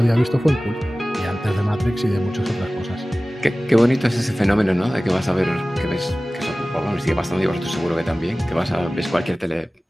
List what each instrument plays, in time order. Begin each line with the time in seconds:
Already playing: string machine C#3 A#3 D#4 F#4, clean electric guitar A#3 D#4 F#4
0.15 clean electric guitar A#3, electric slide guitar F#4
0.48 clean electric guitar F#4, electric slide guitar A#4, kick, closed hi-hat
0.81 clean electric guitar A#3, kick
1.00 electric slide guitar G#4
1.14 clean electric guitar C#4, snare, closed hi-hat
1.47 clean electric guitar F#4, electric slide guitar F#4
1.80 clean electric guitar A#3, string machine C#4, kick, closed hi-hat
2.13 clean electric guitar A#3
2.46 clean electric guitar F#4, snare, closed hi-hat
2.79 clean electric guitar A#3
3.12 clean electric guitar F#4, kick, closed hi-hat
3.45 clean electric guitar A#3
3.78 clean electric guitar C#4, snare, closed hi-hat
4.11 clean electric guitar F#4
4.44 clean electric guitar F3, string machine B3 F4 G#4, kick, closed hi-hat
4.77 clean electric guitar B3
5.10 clean electric guitar G#4, snare, closed hi-hat
5.43 clean electric guitar B3, electric slide guitar G#4
5.76 clean electric guitar G#4, electric slide guitar B4, kick, closed hi-hat
6.09 clean electric guitar B3, kick
6.41 clean electric guitar B3, electric slide guitar G#4, snare, closed hi-hat
6.58 clean electric guitar C#4
6.75 clean electric guitar G#4
7.07 clean electric guitar F3, electric slide guitar F4, kick, closed hi-hat
7.41 clean electric guitar B3
7.73 clean electric guitar G#4, snare, closed hi-hat
8.06 clean electric guitar B3, kick
8.39 clean electric guitar G#4, kick, closed hi-hat
8.72 clean electric guitar B3
9.05 clean electric guitar C#4, snare, closed hi-hat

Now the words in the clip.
había visto fue en Cult y antes de Matrix y de muchas otras cosas. Qué, bonito es ese fenómeno, ¿no? De que vas a ver, que ves, que eso, bueno, sigue pasando y vosotros seguro que también, que vas a, ves cualquier tele,